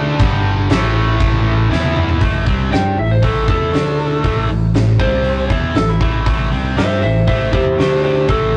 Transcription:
Already playing: picked electric bass D2, distorted electric guitar D3 A3 D4
0.19 picked electric bass G1, distorted electric guitar G2 D3 G3, kick, crash
0.70 picked electric bass A1, distorted electric guitar A2 E3 A3, snare, crash
1.20 kick, crash
1.70 picked electric bass E2, distorted electric guitar E3 B3 E4, snare
1.84 high tom
1.97 mid tom
2.09 floor tom
2.20 picked electric bass A1, distorted electric guitar A2 E3 A3, kick, open hi-hat
2.46 picked electric bass C2, distorted electric guitar C3 G3 C4, kick, open hi-hat
2.71 picked electric bass G2, distorted electric guitar G3 D4 G4, lead electric guitar G5, snare, open hi-hat
2.97 picked electric bass A1, distorted electric guitar A2 E3, lead electric guitar E5, open hi-hat
3.11 lead electric guitar C5
3.22 picked electric bass A1, distorted electric guitar A2 E3 A3, lead electric guitar A4, kick, open hi-hat
3.47 picked electric bass E2, distorted electric guitar E3 B3 E4, lead electric guitar A4, kick, open hi-hat
3.72 picked electric bass D2, distorted electric guitar D3 A3 D4, snare, open hi-hat
3.99 open hi-hat
4.24 picked electric bass A1, distorted electric guitar A2 E3 A3, kick, open hi-hat
4.49 picked electric bass A1, distorted electric guitar A2 E3, open hi-hat
4.74 picked electric bass A1, distorted electric guitar A2 E3, snare, open hi-hat
4.99 picked electric bass C2, distorted electric guitar C3 G3 C4, lead electric guitar C5, kick, open hi-hat
5.24 open hi-hat
5.50 picked electric bass E2, distorted electric guitar E3 B3 E4, kick, open hi-hat
5.75 picked electric bass A1, distorted electric guitar A2 E3, lead electric guitar A4, snare, open hi-hat
5.90 lead electric guitar E4
6.00 picked electric bass A1, distorted electric guitar A2 E3 A3, lead electric guitar E4, kick, open hi-hat
6.26 picked electric bass A1, distorted electric guitar A2 E3 A3, kick, open hi-hat
6.51 picked electric bass C2, distorted electric guitar C3 G3 C4, open hi-hat
6.77 picked electric bass G2, distorted electric guitar G3 D4 G4, lead electric guitar C5 E5, snare, open hi-hat
7.02 picked electric bass A1, distorted electric guitar A2 E3, lead electric guitar C5 E5, open hi-hat
7.27 picked electric bass A1, distorted electric guitar A2 E3 A3, lead electric guitar C5 E5, kick, open hi-hat
7.52 picked electric bass E2, distorted electric guitar E3 B3 E4, lead electric guitar G4 C5, kick, open hi-hat
7.78 picked electric bass D2, distorted electric guitar D3 A3 D4, lead electric guitar G4 C5, snare, open hi-hat
8.04 lead electric guitar G4 C5, open hi-hat
8.28 picked electric bass A1, distorted electric guitar A2 E3 A3, lead electric guitar A4, kick, open hi-hat
8.54 distorted electric guitar A2

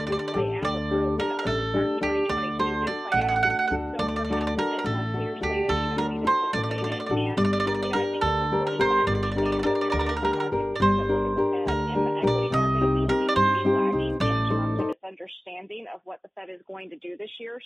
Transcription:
Already playing: upright bass D2, nylon-string guitar D3
0.07 nylon-string guitar D4 G4 A4, mandolin D5
0.12 mandolin D5
0.19 mandolin D5
0.28 mandolin D5
0.34 upright bass A1, nylon-string guitar D4 G4 A4, mandolin D5
0.62 upright bass D2, nylon-string guitar D3, mandolin D5
0.91 nylon-string guitar D4 G4 A4
1.18 nylon-string guitar D4 G4 A4, mandolin A#4
1.39 mandolin A#4
1.45 upright bass A1, nylon-string guitar A3, mandolin A4
1.74 nylon-string guitar D4 G4 A4
2.01 upright bass D2, nylon-string guitar D4 G4 A4, mandolin G4
2.29 upright bass D2, nylon-string guitar D3, mandolin D5
2.58 nylon-string guitar D4 F#4 A4, mandolin C5
2.87 nylon-string guitar D4 F#4 A4, mandolin D5
3.12 upright bass A1, nylon-string guitar A3, mandolin F#5
3.21 mandolin F#5
3.29 mandolin F#5
3.36 mandolin F#5
3.43 nylon-string guitar D4 F#4 A4, mandolin F#5
3.59 mandolin F#5
3.68 upright bass D2, nylon-string guitar D4, mandolin F#5
3.72 nylon-string guitar F#4 A4
3.99 upright bass D2, nylon-string guitar A3, mandolin D5
4.08 mandolin D5
4.16 mandolin D5
4.25 mandolin D5
4.30 nylon-string guitar D4 F#4 A4, mandolin D5
4.41 mandolin D5
4.47 mandolin D5
4.57 nylon-string guitar D4 F#4 A4, mandolin A#4
4.79 mandolin A#4
4.84 upright bass A1, nylon-string guitar A3, mandolin A4
5.14 nylon-string guitar D4 F#4 A4
5.41 upright bass D2, nylon-string guitar D4 F#4 A4, mandolin G4
5.68 upright bass D2, nylon-string guitar D3, mandolin A4
5.97 nylon-string guitar D4 F#4 A4, mandolin A#4
6.24 nylon-string guitar D4 F#4 A4, mandolin C5
6.53 upright bass A1, nylon-string guitar A3, mandolin D5
6.63 mandolin D5
6.71 mandolin D5
6.78 nylon-string guitar D4 F#4, mandolin D5
6.82 nylon-string guitar A4, mandolin D5
6.92 mandolin D5
7.00 mandolin D5
7.06 upright bass A1, nylon-string guitar D4, mandolin D5
7.10 nylon-string guitar F#4 A4
7.37 upright bass G1, nylon-string guitar G3, mandolin D5
7.45 mandolin D5
7.53 mandolin D5
7.60 mandolin D5
7.66 nylon-string guitar D4 G4 A#4, mandolin D5
7.74 mandolin D5
7.83 mandolin D5
7.93 nylon-string guitar D4 G4 A#4, mandolin A#4
8.21 upright bass D2, nylon-string guitar D3, mandolin A4
8.52 nylon-string guitar D4 G4 A#4
8.67 mandolin A#4
8.79 upright bass G1, nylon-string guitar D4 G4 A#4, mandolin C5
9.07 upright bass G1, nylon-string guitar D3, mandolin D5
9.15 mandolin D5
9.23 mandolin D5
9.32 mandolin D5
9.36 nylon-string guitar D4 G4 A#4, mandolin D5
9.46 mandolin D5
9.52 mandolin D5
9.59 mandolin A4 D5
9.64 nylon-string guitar D4 G4 A#4, mandolin D5
9.75 mandolin D5
9.81 mandolin D5
9.90 upright bass D2, nylon-string guitar D3, mandolin A#4 D5
9.99 mandolin A#4 D5
10.06 mandolin A#4 D5
10.17 mandolin A#4
10.22 nylon-string guitar D4 G4 A#4, mandolin A#4
10.33 mandolin A#4
10.40 mandolin A#4
10.52 upright bass G1, nylon-string guitar D4 G4 A#4
10.76 mandolin D5
10.80 upright bass G1, nylon-string guitar G3, mandolin C5
11.09 nylon-string guitar D4 G4 A#4
11.37 nylon-string guitar D4 G4 A#4
11.65 upright bass D2, nylon-string guitar D3, mandolin A#4
11.95 nylon-string guitar D4 G4 A#4
12.22 upright bass A#1, nylon-string guitar D4 G4 A#4
12.27 mandolin D5
12.50 upright bass C2, nylon-string guitar C3, mandolin D#5
12.81 nylon-string guitar C4 D#4 G4
13.08 nylon-string guitar C4 D#4 G4, mandolin A#4
13.29 mandolin D5
13.36 upright bass G2, nylon-string guitar G3, mandolin C5
13.64 nylon-string guitar C4 D#4 G4
13.92 upright bass C2, nylon-string guitar C4 D#4 G4
14.20 upright bass A1, nylon-string guitar A3, mandolin D5
14.50 nylon-string guitar D#4 A4 C5
14.78 nylon-string guitar D#4 A4 C5

